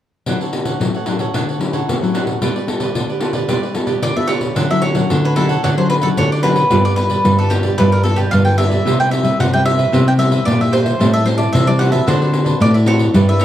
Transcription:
0.26 D3 F#3 C#4 D4 E4 A4 C#5 F#5, pandeiro
0.41 A4 C#5 F#5, pandeiro
0.52 muted cavaquinho stroke, pandeiro
0.65 A4 C#5 F#5, pandeiro
0.80 A2 F#3 C#4 E4, pandeiro
0.94 A4 C#5 F#5, pandeiro
1.06 F#3 C#4 D4 E4 A4 C#5 F#5, pandeiro
1.19 A4 C#5 F#5, pandeiro
1.34 D3 D4 A4 C#5 F#5, pandeiro
1.49 A4 C#5 F#5, pandeiro
1.59 F#3 C#4 E4, muted cavaquinho stroke, pandeiro
1.73 A4 C#5 F#5, pandeiro
1.88 A2, pandeiro
2.02 F#3 C#4 E4 A4 C#5 F#5, pandeiro
2.14 D4 A4 C#5 F#5, pandeiro
2.26 A4 C#5 F#5, pandeiro
2.41 G3 B3 F4 G4 A4 B4 D5, pandeiro
2.56 G4 B4 D5, pandeiro
2.67 B3 F4 A4, muted cavaquinho stroke, pandeiro
2.80 G4 B4 D5, pandeiro
2.95 D3 B3 F4 A4, pandeiro
3.09 G4 B4 D5, pandeiro
3.21 B3 F4 G4 A4 B4 D5, pandeiro
3.33 G4 B4 D5, pandeiro
3.48 G3 F4 G4 B4 D5, pandeiro
3.63 G4 B4 D5, pandeiro
3.74 B3 F4 A4, muted cavaquinho stroke, pandeiro
3.86 G4 B4 D5, pandeiro
4.02 D3 D5, pandeiro
4.16 B3 F4 G4 A4 B4 D5 E5, pandeiro
4.27 F4 G4 B4 C#5 D5, pandeiro
4.39 G4 B4 D5, pandeiro
4.55 D3 F#3 C#4 D4 E4 A4 C#5 F#5, pandeiro
4.70 F#3 C#4 E4 A4 C#5 E5 F#5, pandeiro
4.82 C#5, muted cavaquinho stroke, pandeiro
4.94 F#3 C#4 E4 A4 C#5 F#5, pandeiro
5.09 A2 D3, pandeiro
5.24 A4 B4 C#5 F#5, pandeiro
5.35 F#3 C#4 D4 E4 A4 C#5 F#5, pandeiro
5.49 A4 C#5 F#5, pandeiro
5.63 D3 D4 A4 C#5 F#5, pandeiro
5.77 F#3 C#4 E4 A4 C5 C#5 F#5, pandeiro
5.88 B4, muted cavaquinho stroke, pandeiro
6.01 F#3 C#4 E4 A4 C#5 F#5, pandeiro
6.17 A2 D3 C#5, pandeiro
6.32 D5, pandeiro
6.42 F#3 C#4 D4 E4 A4 B4 C#5 F#5, pandeiro
6.55 A4 C#5 F#5, pandeiro
6.70 G2 G3 B3 F4 G4 A4 B4 D5, pandeiro
6.85 G4 B4 D5, pandeiro
6.96 B4, muted cavaquinho stroke, pandeiro
7.10 G4 B4 D5, pandeiro
7.24 G2 D3 B3 F4 A4, pandeiro
7.39 G4 A4 B4 D5, pandeiro
7.50 B3 F4 G4 A4 B4 D5, pandeiro
7.63 G4 B4 D5, pandeiro
7.78 G2 G3 F4 G4 B4 D5, pandeiro
7.92 G4 A#4 B4 D5, pandeiro
8.04 B3 F4 A4, muted cavaquinho stroke, pandeiro
8.16 G4 B4 D5, pandeiro
8.31 G2 D3 F5, pandeiro
8.45 B3 F4 A4 G5, pandeiro
8.57 F4 G4 B4 D5 E5, pandeiro
8.70 G4 B4 D5, pandeiro
8.84 C3 G3 B3 E4 G4 B4 C5 E5, pandeiro
8.99 B4 C5 E5 G5, pandeiro
9.11 E5, muted cavaquinho stroke, pandeiro
9.23 G3 B3 E4 B4 C5 E5, pandeiro
9.40 G2 C3 F#5, pandeiro
9.53 G3 B3 E4 B4 C5 E5 G5, pandeiro
9.65 G4 B4 C5 E5, pandeiro
9.78 B4 C5 E5, pandeiro
9.92 C3 G3 B3 E4 G4 B4 C5 E5, pandeiro
10.07 B4 C5 E5 G5, pandeiro
10.18 G3 B3 E4 E5, muted cavaquinho stroke, pandeiro
10.31 B4 C5 E5, pandeiro
10.45 G2 A#2 D5, pandeiro
10.60 G3 E4 E5, pandeiro
10.71 G4 B4 C5 E5, pandeiro
10.84 B4 C5 E5, pandeiro
10.99 A2 G3 C4 E4 G4 C5 E5 A5, pandeiro
11.14 C5 E5 A5, pandeiro
11.24 G3 C4 E4 C5, muted cavaquinho stroke, pandeiro
11.37 C5 D5 E5 A5, pandeiro
11.53 C3 E3 E5, pandeiro
11.67 G3 C4 E4 C5 D5 E5 A5, pandeiro
11.78 G4 C5 E5 F#5 A5, pandeiro
11.91 C4 F#4 B4 C5 E5 A5, pandeiro
12.07 D3 F#4 A4 C5 D5, pandeiro
12.21 C4 F#4 A4 B4 C5 D5, pandeiro
12.32 muted cavaquinho stroke, pandeiro
12.44 C4 F#4 A4 B4 C5 D5, pandeiro
12.60 A2 D5, pandeiro
12.74 E5, pandeiro
12.86 C4 F#4 A4 B4 C5 C#5 D5, pandeiro
12.99 A4 C5 D5, pandeiro
13.14 G2 G3 D4 E4 G4 B4 D5, pandeiro
13.28 D4 E4 G4 B4 D5 E5, pandeiro
13.39 C#5, muted cavaquinho stroke, pandeiro

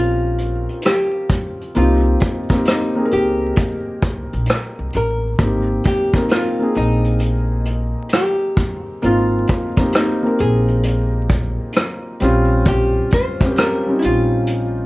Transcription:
Already playing: A#1 C4 C#4 F4 G4 A#4
0.38 closed hi-hat
0.69 closed hi-hat
0.82 G4, closed hi-hat
0.86 cross-stick
1.29 kick, cross-stick, closed hi-hat
1.61 closed hi-hat
1.74 C2 A#3 C4 D#4 F4, closed hi-hat
1.79 G4
2.20 kick, closed hi-hat
2.49 A#3 C4 D#4, kick, closed hi-hat
2.54 G4
2.65 D#4, cross-stick, closed hi-hat
2.95 A#3 C4 D#4 G#4
3.05 A#4
3.11 C#2 G4, closed hi-hat
3.56 kick, closed hi-hat
4.02 C2, kick, closed hi-hat
4.33 A#1, closed hi-hat
4.46 closed hi-hat
4.50 cross-stick
4.79 C2
4.93 A1 A#4, closed hi-hat
5.38 G#1 A#3 C4 D#4, kick, closed hi-hat
5.42 G4
5.84 G4, kick, closed hi-hat
6.14 A#3 C4 D#4 A#4, kick
6.29 F4, cross-stick, closed hi-hat
6.59 A#3 C4 D#4 G#4
6.75 A#1 D#4, closed hi-hat
7.04 closed hi-hat
7.19 closed hi-hat
7.65 closed hi-hat
8.09 closed hi-hat
8.13 G4, cross-stick
8.57 kick, closed hi-hat
9.02 G#1 A#3 C4 D#4 F4, closed hi-hat
9.47 kick, closed hi-hat
9.76 A#3 C4 D#4, kick, closed hi-hat
9.81 G4
9.92 D#4, cross-stick, closed hi-hat
10.23 A#3 C4 D#4 A#4
10.38 A#1 G#4, closed hi-hat
10.68 closed hi-hat
10.83 closed hi-hat
11.29 kick, closed hi-hat
11.72 closed hi-hat
11.77 cross-stick
12.20 A#1 G3 C4 C#4, cross-stick, closed hi-hat
12.24 F4
12.65 G4, kick, closed hi-hat
13.11 C5, kick, closed hi-hat
13.40 G3 C4 C#4, kick, closed hi-hat
13.44 G4
13.56 A#4, cross-stick, closed hi-hat
13.86 G3 C4 C#4 D#4
13.99 E4, closed hi-hat
14.04 A#1 F4
14.47 closed hi-hat

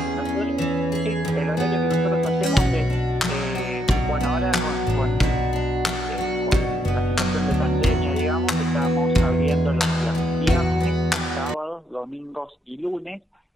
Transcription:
Already playing: E2 E3 B3 C#4 G#4
0.25 C#4
0.58 E3
0.92 G#4
1.25 E2
1.57 B3
1.90 E3
2.23 B3
2.43 C#4
2.57 B1 B2 F#4, kick
2.90 D4
3.22 F#3, clap
3.55 F#4
3.88 B1 B2, kick
4.21 B3
4.53 F#3, clap
4.87 A1 D4
5.20 B1 B2 F#4, kick
5.53 D4
5.85 F#3, clap
6.18 F#4
6.51 B2, kick
6.85 F#1 B3
7.18 F#3, clap
7.50 D2 D4
7.83 E2 F#4, kick
8.16 B3
8.49 E3, clap
8.82 F#4
9.15 E2, kick
9.48 G#3
9.82 E3, clap
10.14 D2 B3
10.47 E2 F#4, kick
10.80 B3
11.13 E3, clap
11.46 F#4

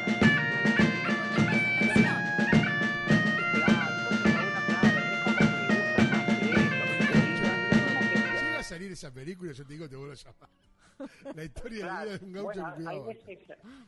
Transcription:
Already playing: A#2 F5
0.07 snare
0.21 D5, concert bass drum, snare
0.37 A#4
0.50 snare
0.65 snare
0.77 D5, concert bass drum, snare
0.81 C5
0.94 snare
1.05 D5 F5, snare
1.23 snare
1.36 F5, concert bass drum, snare
1.48 G5 A5, snare
1.81 snare
1.90 A5
1.95 G5, concert bass drum, snare
2.04 G#5 A#5
2.24 snare
2.38 snare
2.48 A#5
2.52 F5, concert bass drum, snare
2.63 D5 G5
2.81 snare
3.09 D#5, concert bass drum, snare
3.25 snare
3.38 F5
3.53 snare
3.66 G5, concert bass drum, snare
3.81 F5
3.97 snare
4.11 snare
4.25 D5, concert bass drum, snare
4.36 D5 F5
4.55 snare
4.68 snare
4.83 D#5, concert bass drum, snare
4.97 F5
5.12 snare
5.26 snare
5.38 F5 G5, concert bass drum, snare
5.55 snare
5.69 D#5, snare
5.84 snare
5.98 G5, concert bass drum, snare
6.12 F5, snare
6.28 snare
6.42 snare
6.52 D5 G5
6.57 concert bass drum, snare
6.71 C5
6.85 snare
7.00 D5, snare
7.08 C5
7.13 A#4, concert bass drum, snare
7.43 snare
7.72 concert bass drum, snare
7.86 snare
8.01 snare
8.15 snare
8.25 C5
8.29 A#4

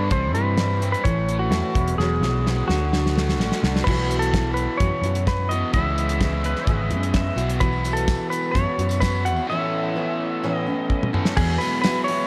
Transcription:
Already playing: G3 B3 D4 A4 B4
0.11 C2 C3 E3 G3 C4 E4 C5, kick, closed hi-hat
0.33 G2 E3 G3 C4 E4 B4, closed hi-hat
0.57 E3 G3 C4 E4, snare, closed hi-hat
0.80 G3 C4 E4, closed hi-hat
0.92 B4, closed hi-hat
1.04 A1 A2 E3 A3 C#4 E4 C#5, kick, closed hi-hat
1.29 A3, closed hi-hat
1.39 F#4
1.49 E2 E3 A3 C#4 E4, snare, closed hi-hat
1.75 E1 E2 F#3 G#3 B3 E4, kick, closed hi-hat
1.88 closed hi-hat
1.98 E1 E2 B2 F#3 G#3 B3 E4 G#4, snare
2.21 B1 E3 B3 E4, snare
2.25 F#3 G#3
2.47 F#3 G#3 B3, snare
2.51 E4
2.68 D2 D3 F#4, snare
2.72 D3 A3 D4
2.93 D3, snare
3.06 snare
3.16 A3, snare
3.29 snare
3.39 A1 D3 A3 F#4, snare
3.44 D4 F#4
3.52 snare
3.63 C2 D4, snare
3.76 snare
3.84 B1 B2 E3 B3 E4 B4, kick, crash
3.88 F#4
4.11 closed hi-hat
4.19 A4, closed hi-hat
4.34 E3 B3 E4 F#4, kick, snare, closed hi-hat
4.54 B4, closed hi-hat
4.77 F#2 B2 E3 B3 C#5, kick, closed hi-hat
4.82 E4 F#4
5.02 F#2 E4 F#4, closed hi-hat
5.07 B3
5.15 closed hi-hat
5.27 B4, kick, snare, closed hi-hat
5.49 E4 F#4 D#5, closed hi-hat
5.53 B2 E3 B3
5.73 C#2 C#3 E3 G#3 B3 C#4 E4 E5, kick, closed hi-hat
5.98 closed hi-hat
6.09 closed hi-hat
6.21 E3 G#3 B3, kick, snare, closed hi-hat
6.25 E4
6.44 B4, closed hi-hat
6.56 snare
6.67 G#1 C#3 E3 G#3 B3 E4 E5, kick, closed hi-hat
6.77 D#5
6.89 F#2 B3 E4, closed hi-hat
6.94 G#3
7.03 closed hi-hat
7.14 E5, kick, snare, closed hi-hat
7.36 B1 B2 E3 B3 E4 F#4, closed hi-hat
7.50 closed hi-hat
7.60 B2 E3 B3 E4 F#4 B4, kick, closed hi-hat, tambourine
7.72 tambourine
7.84 closed hi-hat, tambourine
7.93 A4, closed hi-hat
8.07 E3 B3 E4 F#4, kick, snare, closed hi-hat, tambourine
8.30 B4, closed hi-hat, tambourine
8.43 tambourine
8.51 F#2 B2 E3 B3 E4 C#5, kick, tambourine
8.56 F#4, closed hi-hat
8.78 F#2 B3 E4 F#4, closed hi-hat
8.89 closed hi-hat, tambourine
9.00 B2 E3 B3 E4 F#4 B4, kick, snare, closed hi-hat, tambourine
9.24 B3 E4 F#4 F#5, closed hi-hat
9.36 tambourine
9.48 A2 E3 A3 B3 C#4 E4 A4 E5
9.95 E3 B3 C#4 E4
10.43 A2 E3 B3 C#4 E4
10.53 D#5
10.67 B3 C#4 E4
10.90 kick
11.03 mid tom
11.13 A2 E3 A3 B3 C#4 E4 A4, mid tom
11.25 snare
11.37 E2 B2 E3 F#3 G#3 B3 E4 G#4, kick, crash
11.58 F#3 G#3 B3 E4 B4, open hi-hat, tambourine
11.63 E2 B2
11.82 E3 F#3 G#3 B4, snare, open hi-hat, tambourine
11.86 B3 E4
12.04 C#5, open hi-hat
12.08 F#3 G#3 B3 E4

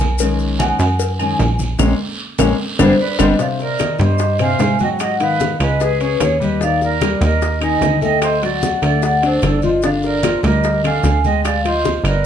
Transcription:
Already playing: B1 A#4
0.00 cowbell, high conga, short guiro
0.18 D#3 G#3 C#4, cowbell, high conga, low agogo, long guiro, maracas
0.39 high conga, maracas
0.59 F#5, cowbell, high conga, low timbale, low agogo, short guiro, claves, maracas
0.79 F#2, cowbell, high conga, low agogo, short guiro, maracas
0.99 cowbell, high conga, long guiro, maracas
1.19 D#3 G#3 C#4 G#5, high conga, low agogo, claves, maracas
1.39 A#1, cowbell, high conga, low timbale, short guiro, maracas
1.59 high conga, short guiro, maracas
1.79 A#1 G#3 A#3 C#4, cowbell, high conga, high timbale, long guiro, claves, maracas
2.38 A#1 G#3 A#3 C#4, cowbell, high conga, high timbale, long guiro, claves, maracas
2.79 G1 G3 B3 D4 G#4 C5, cowbell, high conga, high timbale, claves, maracas
3.00 B4 D5
3.19 G1 G3 B3 D4 C5 D#5, cowbell, high conga, high timbale, long guiro, claves, maracas
3.39 C3 C4 D5 F5, high bongo, long guiro, maracas
3.59 A#4 D5, high bongo, high conga, maracas
3.79 D#3 D#4, high bongo, high conga, high timbale, short guiro, claves, maracas
3.99 G2 G3 G4 C5 D#5, high conga, high timbale, short guiro, maracas
4.18 high bongo, high conga, long guiro, maracas
4.39 C3 C4 F5 G#5, high bongo, high timbale, claves, maracas
4.59 G#2, high bongo, low bongo, high conga, high timbale, low timbale, short guiro, maracas
4.79 F#3 F#4 G5, high conga, short guiro, maracas
4.83 D#5
4.99 D#5 F#5, high bongo, high conga, high timbale, long guiro, claves, maracas
5.20 D#3 D#4 B4 F5, high bongo, high conga, high timbale, maracas
5.40 high bongo, high conga, short guiro, maracas
5.60 C#2 G#3 G#4 B4 D#5, high timbale, short guiro, claves, maracas
5.80 G#4 B4, high bongo, high conga, long guiro, maracas
6.01 C#4 G#4 B4 C#5, high bongo, high conga, high timbale, maracas
6.20 D#2 G#4 C#5, high bongo, low bongo, high conga, high timbale, short guiro, claves, maracas
6.40 G3 G4 B4 D#5, high conga, short guiro, maracas
6.60 D#3 D#4 D5 F5, high bongo, high conga, long guiro, maracas
6.81 A#4 D5, high bongo, high conga, maracas
7.01 G3 G4, high bongo, high conga, high timbale, short guiro, claves, maracas
7.21 D#2 A#3 A#4 D#5, high conga, high timbale, short guiro, maracas
7.42 high bongo, high conga, long guiro, maracas
7.61 D#3 D#4 D#5 G#5, high bongo, high conga, high timbale, claves, maracas
7.81 D2, high bongo, low bongo, high conga, high timbale, low timbale, short guiro, maracas
8.01 A3 A4 D#5 G5, high conga, short guiro, maracas
8.21 C5 D#5, high bongo, high conga, high timbale, long guiro, claves, maracas
8.42 F#3 F#4 D5 F#5, high bongo, high conga, high timbale, maracas
8.62 high bongo, high conga, short guiro, maracas
8.82 D2 A3 A4 D5 F#5, high conga, high timbale, short guiro, claves, maracas
9.02 D5 F#5, high bongo, high conga, long guiro, maracas
9.22 D4 A4 C5 D5, high bongo, high conga, high timbale, maracas
9.42 G1 A4 D5, high bongo, low bongo, high conga, high timbale, low timbale, short guiro, claves, maracas
9.62 F3 F4 C5 D#5, high conga, short guiro, maracas
9.82 D3 D4 D5 F5, high bongo, high conga, long guiro, maracas
10.03 A#4 D5, high bongo, high conga, maracas
10.23 F3 F4, high bongo, high conga, high timbale, short guiro, claves, maracas
10.43 D2 G3 G4 A#4 D#5, high conga, high timbale, short guiro, maracas
10.64 high bongo, high conga, long guiro, maracas
10.84 D3 D4 F5 G#5, high bongo, high conga, high timbale, claves, maracas
11.03 D2, high bongo, low bongo, high conga, high timbale, short guiro, maracas
11.24 G#3 G#4 D#5 G5, high conga, short guiro, maracas
11.44 D5 F5, high bongo, high conga, high timbale, long guiro, claves, maracas
11.65 F3 F4 C5 D#5, high bongo, high conga, high timbale, maracas
11.85 high bongo, high conga, short guiro, maracas
12.04 G1 B3 A#4 B4 D5, high timbale, short guiro, claves, maracas

